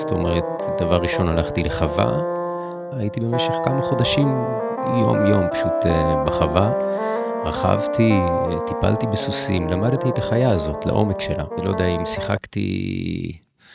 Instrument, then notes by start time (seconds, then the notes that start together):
bassoon
Already playing: D#3
0.23 F3
0.40 E3
0.59 G3
0.95 F3
1.12 E3
1.32 D3
1.70 E3
1.87 F3
3.32 E3
3.70 F3
4.05 G3
4.22 A3
4.60 A#3
4.77 C4
5.13 D4
5.51 E4
5.89 C4
6.25 F3
6.62 G3
6.98 A3
7.17 A#3
7.55 C4
7.72 D4
8.10 C4
8.46 A#3
8.84 A3
9.20 C#3
9.59 D#3
9.96 F3
10.13 G3
10.53 G#3
10.72 A3
11.09 G3
11.51 A#3
11.72 A3
12.16 G3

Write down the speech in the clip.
זאת אומרת, דבר ראשון הלכתי לחווה, הייתי במשך כמה חודשים, יום-יום פשוט uh, בחווה. רכבתי, uh, טיפלתי בסוסים, למדתי את החיה הזאת לעומק שלה. ולא יודע אם שיחקתי